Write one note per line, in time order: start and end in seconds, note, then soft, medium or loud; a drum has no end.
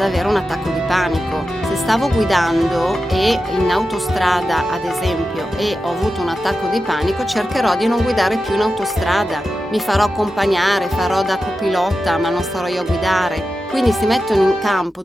0.00 0.14 E3 soft
0.00 0.15 B3 medium
0.00 0.18 E4 medium
0.00 0.15 F#4 medium
0.00 0.15 E5 medium
0.14 0.48 G2 medium
0.14 0.51 E3 medium
0.14 0.50 B3 medium
0.14 0.50 F#4 medium
0.14 0.66 F#4 medium
0.14 0.47 F#5 medium
0.14 bodhran medium
0.50 0.65 G2 medium
0.50 0.65 E3 medium
0.50 0.65 B3 medium
0.50 0.64 F#4 medium
0.50 0.64 G5 medium
0.50 bodhran soft
0.64 1.00 G2 medium
0.64 1.00 E3 medium
0.64 0.98 B3 medium
0.64 0.78 E4 medium
0.64 0.97 F#4 medium
0.64 0.97 E5 loud
0.64 bodhran medium
0.76 0.89 F#4 medium
0.88 0.98 E4 medium
0.98 1.13 E3 soft
0.98 1.15 B3 soft
0.98 1.16 E4 medium
0.98 1.14 F#4 soft
0.98 1.14 E5 medium
0.98 bodhran medium
1.06 bodhran soft
1.12 1.47 G2 medium
1.12 1.47 E3 medium
1.12 1.48 C4 medium
1.12 1.46 G4 medium
1.12 1.49 G4 medium
1.12 1.44 G5 loud
1.12 bodhran medium
1.23 bodhran soft
1.32 bodhran medium
1.44 1.65 F#4 medium
1.44 1.64 F#5 medium
1.44 1.49 G5 medium
1.48 1.64 G2 medium
1.48 1.64 E3 medium
1.48 1.62 C4 medium
1.48 1.62 G4 medium
1.48 bodhran medium
1.62 1.98 G2 soft
1.62 1.98 E3 medium
1.62 1.97 C4 medium
1.62 1.95 E4 medium
1.62 1.96 G4 medium
1.62 1.98 E5 medium
1.62 bodhran medium
1.96 2.12 E3 soft
1.96 2.12 C4 soft
1.96 2.12 G4 medium
1.96 2.13 G5 medium
1.96 bodhran medium
2.11 2.44 G2 medium
2.11 2.44 E3 medium
2.11 2.45 C4 medium
2.11 2.45 E4 medium
2.11 2.46 G4 medium
2.11 2.42 E5 loud
2.11 bodhran medium
2.42 2.60 G2 medium
2.42 2.61 E3 medium
2.42 2.60 C4 medium
2.42 2.61 E4 medium
2.42 2.62 E5 medium
2.42 2.46 F#5 medium
2.47 2.59 G4 medium
2.47 bodhran soft
2.60 2.95 G2 medium
2.60 2.95 E3 medium
2.60 2.95 C4 medium
2.60 2.78 F#4 medium
2.60 2.93 G4 medium
2.60 2.95 F#5 loud
2.60 bodhran medium
2.78 2.96 F#4 medium
2.94 3.11 E3 soft
2.94 3.11 C4 soft
2.94 3.10 E4 medium
2.94 3.10 G4 soft
2.94 3.11 E5 medium
2.94 bodhran medium
3.03 bodhran medium
3.09 3.43 A2 medium
3.09 3.44 D3 medium
3.09 3.44 A3 medium
3.09 3.41 F#4 medium
3.09 3.44 F#4 medium
3.09 3.45 F#5 loud
3.09 bodhran medium
3.21 bodhran soft
3.30 bodhran medium
3.41 3.59 A2 medium
3.41 3.59 D3 soft
3.41 3.59 G4 medium
3.41 3.59 G5 medium
3.41 bodhran medium
3.46 3.59 A3 medium
3.46 3.58 F#4 medium
3.57 3.93 A2 soft
3.57 3.94 D3 medium
3.57 3.92 A3 medium
3.57 3.91 F#4 medium
3.57 3.92 A4 loud
3.57 3.84 A5 medium
3.57 bodhran medium
3.92 4.08 D3 soft
3.92 4.08 A3 soft
3.92 4.08 F#4 medium
3.92 bodhran medium
4.06 4.39 A2 medium
4.06 4.41 D3 medium
4.06 4.40 A3 medium
4.06 4.57 F#4 medium
4.06 4.40 F#4 medium
4.06 4.38 F#5 medium
4.06 bodhran medium
4.39 4.56 A2 medium
4.39 4.56 D3 medium
4.39 4.56 A3 medium
4.39 4.55 F#4 medium
4.39 4.55 G5 loud
4.39 bodhran soft
4.54 4.93 D3 medium
4.54 4.90 A3 medium
4.54 4.89 F#4 medium
4.54 4.92 A4 medium
4.54 4.89 A5 loud
4.54 bodhran medium
4.58 4.91 A2 medium
4.87 5.06 F#4 soft
4.87 5.08 F#4 medium
4.87 5.04 F#5 medium
4.87 bodhran medium
4.92 5.04 D3 soft
4.92 5.06 A3 soft
4.98 bodhran medium
5.03 5.37 G2 medium
5.03 5.38 D3 medium
5.03 5.38 B3 medium
5.03 5.20 E4 medium
5.03 5.36 E5 medium
5.03 bodhran medium
5.07 5.39 G4 medium
5.14 bodhran soft
5.19 5.31 F#4 medium
5.30 5.40 E4 medium
5.37 5.52 G2 medium
5.37 5.52 D3 soft
5.37 5.51 B3 medium
5.37 5.52 D4 medium
5.37 5.50 G4 medium
5.37 5.52 D5 medium
5.37 bodhran medium
5.52 5.88 G2 medium
5.52 5.88 D3 medium
5.52 5.86 B3 medium
5.52 5.87 D4 medium
5.52 5.86 G4 medium
5.52 5.88 D5 medium
5.52 bodhran medium
5.86 6.01 D3 soft
5.86 6.02 B3 medium
5.86 6.03 F#4 medium
5.86 6.02 G4 medium
5.86 6.04 F#5 medium
6.01 6.34 G2 medium
6.01 6.35 D3 medium
6.01 6.35 B3 medium
6.01 6.37 G4 medium
6.01 6.36 G4 medium
6.01 6.39 G5 medium
6.01 bodhran medium
6.35 6.52 G2 soft
6.35 6.52 D3 medium
6.35 6.52 B3 medium
6.35 6.50 G4 medium
6.35 6.54 A4 medium
6.35 6.54 A5 medium
6.35 bodhran soft
6.51 6.86 G2 medium
6.51 6.85 D3 medium
6.51 6.84 B3 medium
6.51 6.84 G4 medium
6.51 6.87 G4 medium
6.51 6.84 G5 loud
6.51 bodhran medium
6.84 7.01 D3 soft
6.84 7.01 B3 soft
6.84 7.00 G4 soft
6.84 7.01 A4 medium
6.84 7.02 A5 medium
6.84 bodhran soft
6.93 bodhran medium
7.00 7.31 G2 medium
7.00 7.33 E3 medium
7.00 7.34 C4 medium
7.00 7.33 G4 medium
7.00 7.34 G4 medium
7.00 7.34 G5 medium
7.00 bodhran medium
7.11 bodhran soft
7.33 7.49 G2 medium
7.33 7.50 E3 soft
7.33 7.48 C4 medium
7.33 7.49 F#4 medium
7.33 7.48 G4 medium
7.33 7.51 F#5 medium
7.33 bodhran soft
7.49 7.84 G2 medium
7.49 7.84 E3 medium
7.49 7.84 C4 medium
7.49 7.82 G4 medium
7.49 7.85 G4 medium
7.49 7.84 G5 medium
7.49 bodhran medium
7.82 7.97 E3 soft
7.82 7.97 C4 soft
7.82 7.97 G4 medium
7.82 7.98 A4 medium
7.82 7.96 A5 medium
7.96 8.30 G2 medium
7.96 8.31 E3 medium
7.96 8.32 C4 medium
7.96 8.31 G4 medium
7.96 8.14 G4 medium
7.96 8.29 G5 loud
7.96 bodhran medium
8.13 8.24 A4 medium
8.23 8.33 G4 medium
8.31 8.46 G2 medium
8.31 8.45 E3 medium
8.31 8.45 C4 medium
8.31 8.45 G4 medium
8.31 8.50 G4 medium
8.31 8.48 G5 medium
8.31 bodhran soft
8.46 8.81 G2 medium
8.46 8.80 E3 medium
8.46 8.80 C4 medium
8.46 8.79 G4 medium
8.46 8.81 A4 medium
8.46 8.81 A5 loud
8.46 bodhran medium
8.79 8.97 E3 soft
8.79 8.95 C4 soft
8.79 8.96 G4 soft
8.79 8.96 G4 medium
8.79 8.98 G5 medium
8.79 bodhran medium
8.90 bodhran medium
8.96 9.27 A2 medium
8.96 9.28 D3 medium
8.96 9.29 C4 medium
8.96 9.34 E4 medium
8.96 9.28 F#4 medium
8.96 9.31 E5 loud
8.96 bodhran medium
9.06 bodhran soft
9.14 bodhran medium
9.28 9.45 A2 medium
9.28 9.44 D3 medium
9.28 9.44 C4 medium
9.28 9.43 F#4 medium
9.28 9.45 D5 medium
9.28 bodhran medium
9.32 9.45 D4 medium
9.44 9.80 A2 medium
9.44 9.80 D3 medium
9.44 9.78 C4 medium
9.44 9.77 D4 medium
9.44 9.77 F#4 medium
9.44 9.79 D5 medium
9.44 bodhran medium
9.78 9.92 D3 soft
9.78 9.92 C4 soft
9.78 9.94 F#4 medium
9.78 9.86 F#4 medium
9.78 9.92 F#5 medium
9.78 bodhran medium
9.92 10.26 A2 medium
9.92 10.27 D3 medium
9.92 10.27 C4 medium
9.92 10.26 G4 medium
9.92 10.25 G5 medium
9.92 bodhran medium
10.27 10.43 A2 medium
10.27 10.43 D3 medium
10.27 10.43 C4 soft
10.27 10.42 F#4 medium
10.27 bodhran soft
10.43 10.78 A2 medium
10.43 10.77 D3 medium
10.43 10.76 C4 medium
10.43 10.74 F#4 medium
10.43 bodhran medium
10.75 10.90 D3 soft
10.75 10.91 C4 soft
10.75 10.92 F#4 soft
10.75 10.95 G4 medium
10.75 10.93 G5 medium
10.75 bodhran soft
10.84 bodhran medium
10.91 11.24 G2 medium
10.91 11.26 D3 medium
10.91 11.27 B3 medium
10.91 11.26 G4 medium
10.91 11.14 A4 medium
10.91 11.11 A5 loud
10.91 bodhran medium
11.01 bodhran soft
11.10 11.43 G4 medium
11.10 11.41 G5 loud
11.10 bodhran soft
11.25 11.41 G2 medium
11.25 11.40 D3 medium
11.25 11.40 B3 medium
11.25 11.40 G4 medium
11.25 bodhran medium
11.39 11.76 G2 soft
11.39 11.75 D3 medium
11.39 11.74 B3 medium
11.39 11.60 F#4 medium
11.39 11.73 G4 medium
11.39 11.56 F#5 medium
11.39 bodhran medium
11.57 11.83 E5 loud
11.62 11.83 E4 medium
11.74 11.89 D3 soft
11.74 11.90 B3 medium
11.74 11.90 G4 soft
11.74 bodhran soft
11.83 12.71 D5 medium
11.83 11.88 E5 medium
11.90 12.22 G2 medium
11.90 12.24 D3 medium
11.90 12.25 B3 medium
11.90 12.69 D4 medium
11.90 12.25 G4 medium
11.90 bodhran medium
12.23 12.39 G2 medium
12.23 12.40 D3 medium
12.23 12.39 B3 medium
12.23 12.38 G4 medium
12.23 bodhran soft
12.39 12.73 G2 medium
12.39 12.74 D3 medium
12.39 12.73 B3 medium
12.39 12.71 G4 medium
12.39 bodhran medium
12.72 12.86 D3 soft
12.72 12.86 B3 medium
12.72 12.87 G4 medium
12.72 bodhran medium
12.81 bodhran medium
12.86 13.20 G2 medium
12.86 13.21 D3 medium
12.86 13.23 B3 medium
12.86 13.25 E4 medium
12.86 13.23 G4 medium
12.86 13.24 E5 medium
12.86 bodhran medium
12.98 bodhran soft
13.07 bodhran medium
13.22 13.36 G2 medium
13.22 13.36 D3 medium
13.22 13.35 B3 medium
13.22 13.38 D4 medium
13.22 13.34 G4 medium
13.22 13.37 D5 medium
13.22 bodhran soft
13.36 13.70 G2 medium
13.36 13.70 D3 medium
13.36 13.70 B3 soft
13.36 13.74 D4 medium
13.36 13.68 G4 medium
13.36 13.73 D5 medium
13.36 bodhran medium
13.69 13.84 D3 soft
13.69 13.84 B3 soft
13.69 13.89 F#4 medium
13.69 13.85 G4 medium
13.69 13.88 F#5 loud
13.69 bodhran medium
13.84 14.17 G2 medium
13.84 14.18 D3 medium
13.84 14.20 B3 medium
13.84 14.20 G4 medium
13.84 14.21 G4 medium
13.84 14.23 G5 loud
13.84 bodhran medium
14.18 14.34 G2 medium
14.18 14.35 D3 medium
14.18 14.34 B3 medium
14.18 14.34 G4 medium
14.18 14.35 A4 medium
14.18 14.39 A5 loud
14.18 bodhran soft
14.34 14.69 G2 medium
14.34 14.68 D3 medium
14.34 14.68 B3 medium
14.34 14.67 G4 medium
14.34 14.80 G4 medium
14.34 14.72 G5 loud
14.34 bodhran medium
14.68 14.83 D3 soft
14.68 14.83 B3 soft
14.68 14.83 G4 medium
14.68 14.83 A5 medium
14.68 bodhran medium
14.77 bodhran medium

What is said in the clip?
avere un attacco di panico. Se stavo guidando e in autostrada, ad esempio, e ho avuto un attacco di panico, cercherò di non guidare più in autostrada. Mi farò accompagnare, farò da copilota, ma non starò io a guidare. Quindi si mettono in campo